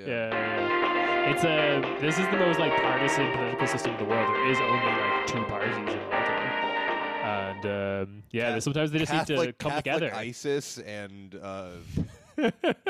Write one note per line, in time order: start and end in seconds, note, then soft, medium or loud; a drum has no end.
0.31 0.52 D#2 loud
0.31 0.72 D#3 medium
0.31 4.06 F3 medium
0.31 0.72 G3 medium
0.31 0.72 C4 medium
0.31 2.32 C4 medium
0.31 0.55 F4 medium
0.31 2.05 F4 medium
0.31 2.32 F4 medium
0.31 0.72 F4 medium
0.31 6.08 G4 medium
0.31 0.55 G4 medium
0.31 0.56 C5 medium
0.31 2.05 F5 loud
0.31 kick loud
0.31 closed hi-hat medium
0.45 closed hi-hat soft
0.57 0.77 D#3 medium
0.57 muted clean electric guitar stroke soft
0.57 open hi-hat medium
0.70 0.81 F4 soft
0.70 0.80 G4 medium
0.70 0.80 C5 medium
0.70 closed hi-hat soft
0.82 0.93 D#2 loud
0.82 1.61 D#3 medium
0.82 1.61 G3 medium
0.82 1.62 C4 medium
0.82 1.62 F4 medium
0.82 muted clean electric guitar stroke soft
0.82 kick medium
0.82 snare loud
0.95 1.05 D#2 medium
0.95 1.05 F4 medium
0.95 1.06 G4 medium
0.95 1.06 C5 medium
0.95 closed hi-hat soft
1.06 1.28 D#3 medium
1.06 1.18 F4 medium
1.06 1.18 G4 medium
1.06 1.18 C5 medium
1.06 open hi-hat medium
1.20 muted clean electric guitar stroke soft
1.20 snare soft
1.20 closed hi-hat soft
1.32 1.53 D#2 loud
1.32 muted clean electric guitar stroke soft
1.32 kick loud
1.32 closed hi-hat medium
1.45 muted clean electric guitar stroke soft
1.45 closed hi-hat soft
1.57 1.78 D#3 medium
1.57 1.71 F4 medium
1.57 1.71 G4 medium
1.57 1.71 D5 medium
1.57 open hi-hat soft
1.71 muted clean electric guitar stroke soft
1.71 closed hi-hat soft
1.83 2.03 C2 medium
1.83 muted clean electric guitar stroke soft
1.83 kick loud
1.83 snare loud
1.96 muted clean electric guitar stroke soft
1.96 closed hi-hat soft
2.07 2.28 D2 medium
2.07 2.21 F4 medium
2.07 2.20 G4 medium
2.07 2.20 C5 medium
2.07 open hi-hat medium
2.21 2.31 F4 medium
2.21 2.31 G4 medium
2.21 2.31 C5 medium
2.21 closed hi-hat soft
2.32 2.60 D#2 medium
2.32 2.73 D#3 medium
2.32 2.40 F#3 medium
2.32 4.08 C#4 medium
2.32 2.74 C#4 medium
2.32 2.56 E4 medium
2.32 4.08 E4 medium
2.32 2.74 E4 medium
2.32 2.56 G4 medium
2.32 3.81 A#4 medium
2.32 2.57 C#5 medium
2.32 3.81 A#5 loud
2.32 kick loud
2.32 closed hi-hat medium
2.39 2.76 G3 medium
2.47 closed hi-hat soft
2.58 2.78 D#3 loud
2.58 muted clean electric guitar stroke soft
2.58 open hi-hat medium
2.71 2.82 E4 medium
2.71 2.81 G4 medium
2.71 2.81 C#5 medium
2.71 closed hi-hat soft
2.83 2.95 D#2 loud
2.83 3.63 D#3 medium
2.83 3.63 G3 medium
2.83 3.63 C#4 medium
2.83 2.90 E4 medium
2.83 muted clean electric guitar stroke soft
2.83 kick loud
2.83 snare medium
2.90 3.66 G4 loud
2.96 3.07 D#2 medium
2.96 3.08 E4 medium
2.96 3.09 G4 medium
2.96 3.09 C#5 medium
2.96 closed hi-hat soft
3.09 3.29 D#3 loud
3.09 3.20 E4 medium
3.09 3.20 G4 medium
3.09 3.20 C#5 medium
3.09 open hi-hat medium
3.22 muted clean electric guitar stroke medium
3.22 snare soft
3.22 closed hi-hat soft
3.33 3.54 D#2 medium
3.33 muted clean electric guitar stroke soft
3.33 kick loud
3.33 closed hi-hat medium
3.47 muted clean electric guitar stroke soft
3.47 closed hi-hat soft
3.59 3.79 D#3 medium
3.59 3.73 E4 medium
3.59 3.73 G4 medium
3.59 3.72 C#5 loud
3.59 open hi-hat medium
3.73 muted clean electric guitar stroke soft
3.73 closed hi-hat soft
3.85 4.05 G1 medium
3.85 muted clean electric guitar stroke soft
3.85 kick loud
3.85 snare loud
3.98 muted clean electric guitar stroke soft
3.98 closed hi-hat soft
4.09 4.50 G#1 loud
4.09 4.71 C3 medium
4.09 4.71 G#3 medium
4.09 6.10 G#3 medium
4.09 4.24 A#3 medium
4.09 4.72 A#3 medium
4.09 4.24 C4 medium
4.09 4.72 G4 medium
4.09 4.23 G4 medium
4.09 6.10 A#4 medium
4.09 5.83 C5 loud
4.09 6.10 C5 medium
4.09 5.83 C6 loud
4.09 open hi-hat medium
4.23 muted clean electric guitar stroke soft
4.23 closed hi-hat soft
4.35 4.59 A#3 medium
4.35 4.59 C4 medium
4.35 4.59 G4 medium
4.35 kick medium
4.35 closed hi-hat medium
4.49 closed hi-hat soft
4.60 4.81 G#2 loud
4.60 muted clean electric guitar stroke soft
4.60 open hi-hat medium
4.73 4.83 A#3 medium
4.73 4.83 C4 medium
4.73 4.83 G4 medium
4.73 closed hi-hat soft
4.85 4.97 G#1 loud
4.85 5.65 C3 medium
4.85 5.65 G#3 medium
4.85 5.65 A#3 medium
4.85 5.65 G4 loud
4.85 muted clean electric guitar stroke soft
4.85 kick medium
4.85 snare medium
4.98 5.09 G#1 medium
4.98 5.09 A#3 medium
4.98 5.10 C4 medium
4.98 5.11 G4 medium
4.98 closed hi-hat soft
5.10 5.31 G#2 medium
5.10 5.21 A#3 medium
5.10 5.22 C4 medium
5.10 5.22 G4 medium
5.10 open hi-hat medium
5.23 muted clean electric guitar stroke soft
5.23 snare soft
5.23 closed hi-hat medium
5.36 5.57 G#1 medium
5.36 muted clean electric guitar stroke soft
5.36 kick loud
5.36 closed hi-hat medium
5.49 muted clean electric guitar stroke soft
5.49 closed hi-hat soft
5.60 5.89 G#2 medium
5.60 5.75 A#3 medium
5.60 5.74 C4 medium
5.60 5.74 G#4 medium
5.60 open hi-hat medium
5.74 muted clean electric guitar stroke soft
5.74 closed hi-hat medium
5.86 6.07 G#1 medium
5.86 muted clean electric guitar stroke soft
5.86 kick loud
5.86 snare loud
6.00 muted clean electric guitar stroke soft
6.00 closed hi-hat soft
6.11 6.65 A#1 medium
6.11 6.73 D3 medium
6.11 6.25 G#3 medium
6.11 6.73 G#3 medium
6.11 8.36 G#3 medium
6.11 8.36 A#3 medium
6.11 6.73 C4 medium
6.11 6.25 D4 medium
6.11 8.36 D4 medium
6.11 6.24 G4 medium
6.11 6.74 G4 medium
6.11 8.09 A#4 loud
6.11 8.09 A#5 loud
6.11 open hi-hat medium
6.25 6.35 G#3 medium
6.25 6.35 D4 soft
6.25 6.35 G4 medium
6.25 closed hi-hat soft
6.37 6.60 G#3 medium
6.37 6.61 D4 medium
6.37 6.61 G4 medium
6.37 kick loud
6.37 closed hi-hat medium
6.51 closed hi-hat soft
6.63 6.83 A#2 loud
6.63 muted clean electric guitar stroke soft
6.63 open hi-hat medium
6.76 6.86 G#3 medium
6.76 6.85 D4 medium
6.76 6.85 G4 medium
6.76 closed hi-hat soft
6.87 6.99 A#1 medium
6.87 6.94 C#3 medium
6.87 7.66 G#3 medium
6.87 7.67 C4 medium
6.87 7.67 G4 loud
6.87 muted clean electric guitar stroke soft
6.87 kick medium
6.87 snare loud
6.93 7.69 D3 medium
7.01 7.11 A#1 medium
7.01 7.11 G#3 medium
7.01 7.12 D4 medium
7.01 7.13 G4 medium
7.01 closed hi-hat soft
7.12 7.33 A#2 medium
7.12 7.23 G#3 medium
7.12 7.24 D4 medium
7.12 7.24 G4 medium
7.12 open hi-hat medium
7.26 muted clean electric guitar stroke soft
7.26 snare soft
7.26 closed hi-hat soft
7.37 7.58 A#1 medium
7.37 muted clean electric guitar stroke soft
7.37 kick medium
7.37 closed hi-hat medium
7.51 muted clean electric guitar stroke soft
7.51 closed hi-hat soft
7.63 7.83 A#2 medium
7.63 7.77 G#3 medium
7.63 7.76 D4 medium
7.63 7.75 G4 medium
7.63 open hi-hat soft
7.76 muted clean electric guitar stroke soft
7.76 closed hi-hat soft
7.88 8.08 G1 medium
7.88 muted clean electric guitar stroke soft
7.88 kick loud
7.88 snare loud
8.01 muted clean electric guitar stroke medium
8.01 closed hi-hat soft
8.12 8.33 G#1 medium
8.12 8.26 G#3 medium
8.12 8.26 D4 medium
8.12 8.25 G4 medium
8.12 open hi-hat medium
8.26 muted clean electric guitar stroke soft
8.26 closed hi-hat soft